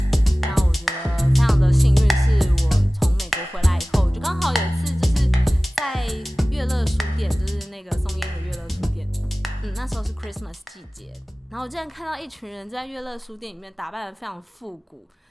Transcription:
Already playing: G1
0.13 kick, open hi-hat, cabasa
0.26 D2, open hi-hat, cabasa
0.43 finger snap
0.57 D2, kick, cabasa
0.74 open hi-hat, cabasa
0.88 finger snap, open hi-hat, cabasa
1.05 kick
1.18 C2, cabasa
1.35 open hi-hat, cabasa
1.49 C2, kick, open hi-hat, cabasa
1.80 cabasa
1.97 kick, open hi-hat, cabasa
2.10 finger snap, open hi-hat, cabasa
2.41 kick, cabasa
2.58 open hi-hat, cabasa
2.71 G1, open hi-hat, cabasa
3.02 kick, cabasa
3.20 open hi-hat, cabasa
3.33 finger snap, open hi-hat, cabasa
3.63 E2, cabasa
3.81 open hi-hat, cabasa
3.94 E2, kick, open hi-hat, cabasa
4.25 cabasa
4.42 open hi-hat, cabasa
4.56 finger snap, open hi-hat, cabasa
4.87 cabasa
5.03 kick, open hi-hat, cabasa
5.16 B1, open hi-hat, cabasa
5.34 finger snap
5.47 D2, kick, cabasa
5.64 open hi-hat, cabasa
5.78 finger snap, open hi-hat, cabasa
5.95 kick
6.08 D2, cabasa
6.26 open hi-hat, cabasa
6.39 D2, kick, open hi-hat, cabasa
6.70 cabasa
6.86 kick, open hi-hat, cabasa
7.00 finger snap, open hi-hat, cabasa
7.30 kick, cabasa
7.48 open hi-hat, cabasa
7.61 open hi-hat, cabasa
7.91 D2, kick, cabasa
8.09 open hi-hat, cabasa
8.22 finger snap, open hi-hat, cabasa
8.52 A1, cabasa
8.69 F#2, open hi-hat, cabasa
8.83 G1, kick, open hi-hat, cabasa
9.14 cabasa
9.31 open hi-hat, cabasa
9.45 finger snap, open hi-hat, cabasa
9.76 cabasa
9.92 kick, open hi-hat, cabasa
10.05 D2, open hi-hat, cabasa
10.23 finger snap
10.36 D2, kick, cabasa
10.54 open hi-hat, cabasa
10.67 finger snap, open hi-hat, cabasa
10.84 kick
10.97 C2, cabasa
11.15 open hi-hat, cabasa
11.28 C2, kick, open hi-hat, cabasa
11.60 cabasa
11.76 kick, open hi-hat, cabasa
11.90 finger snap, open hi-hat, cabasa
12.20 kick, cabasa
12.37 open hi-hat, cabasa
12.51 open hi-hat, cabasa
12.68 finger snap
12.81 A1, kick, cabasa
12.99 open hi-hat, cabasa
13.12 finger snap, open hi-hat, cabasa
13.42 C#2, cabasa
13.60 open hi-hat, cabasa

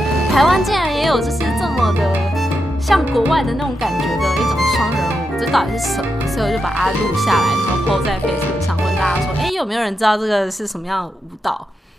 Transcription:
Already playing: D2 A5
0.05 high timbale
0.11 low bongo, low conga
0.18 low timbale
0.29 G1 C4 D#4 F#4 C6, low bongo, low conga, low timbale, short guiro
0.42 low timbale
0.48 A5, low bongo, low conga, short guiro
0.54 low timbale
0.67 G5, high bongo, high conga
0.85 A5, high bongo, high conga, high timbale
0.94 A#3 F4 A4
1.04 high bongo, high conga, high timbale
1.13 A#3 F4 A#4
1.22 D2, high conga
1.40 A3 A#3 F4 A#5, high bongo, high conga, low conga, high timbale
1.59 high bongo, high conga, low conga
1.77 F2 D6, high bongo, low bongo, high conga, high timbale, low timbale
1.95 A#3 F4 A4 A#5, high bongo, high conga, high timbale
2.14 G#5, high bongo, high conga, high timbale
2.32 C#4 D#4 A4 A5, high bongo, high conga
2.51 high bongo, high conga, high timbale
2.69 C#2, high conga
2.87 C#4 D#4 A4, high bongo, high conga, high timbale
2.97 C#4 D#4 B4
3.06 B1, high bongo, high conga, high timbale
3.25 A#1, high bongo, low bongo, high conga, high timbale, low timbale
3.44 high bongo, high conga
3.62 high bongo, high conga
3.81 A5, high bongo, high conga, high timbale
3.89 C4 D4 A4
3.99 A#5, high bongo, high conga, high timbale
4.08 C4 D4 A4
4.18 D2 C#6, high conga
4.36 C4 D4 A4 D6, high bongo, high conga, low conga, high timbale
4.55 C6, high bongo, high conga, low conga
4.73 D#2 A#5, high bongo, low bongo, high timbale
4.91 C4 D4 A4 A5, high bongo, high conga, high timbale
5.10 G5, high bongo, high conga, high timbale
5.28 C#4 F4 G4 A#4, high bongo, high conga
5.47 C#5, high bongo, high conga, high timbale
5.66 A#1 F5, high conga
5.84 C#4 F4 G4 G5, high bongo, high conga, high timbale
5.93 C#4 F4 G4
6.03 A1 A#4, high bongo, high conga, high timbale
6.21 G#1 C#5, high bongo, low bongo, high conga, high timbale
6.39 F5, high bongo, high conga
6.57 G5, high bongo, high conga, long guiro
6.76 A#5, high bongo, high conga, high timbale
6.85 C4 G4 A#4
6.95 C6, high bongo, high conga, high timbale, short guiro
7.03 C4 G4 A#4
7.13 G#2 D6, high conga, short guiro
7.31 C4 G4 A#4, high bongo, high conga, low conga, high timbale, long guiro
7.50 high bongo, high conga
7.68 C2, high bongo, low bongo, high conga, high timbale, low timbale, short guiro
7.85 C4 G4 A#4, high bongo, high conga, high timbale, short guiro
8.05 high bongo, high conga, high timbale, long guiro
8.22 D4 D#4 A#4, high bongo, high conga
8.42 high bongo, high conga, high timbale, short guiro
8.60 F2, high conga, short guiro
8.78 D4 D#4 G4 A4 A5, high bongo, high conga, high timbale, long guiro
8.87 D4 D#4 G4 A4
8.97 C2 G5, high bongo, high conga, high timbale
9.15 A#1 F#5, high bongo, low bongo, high conga, high timbale, short guiro
9.34 A5, high bongo, high conga, short guiro

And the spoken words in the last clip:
台湾竟然也有就是这么的。像国外的那种感觉的一种双人舞，这到底是什么？所以我就把它录下来，然后 po 在 Facebook 上，问大家说：“哎，有没有人知道这个是什么样的舞蹈？”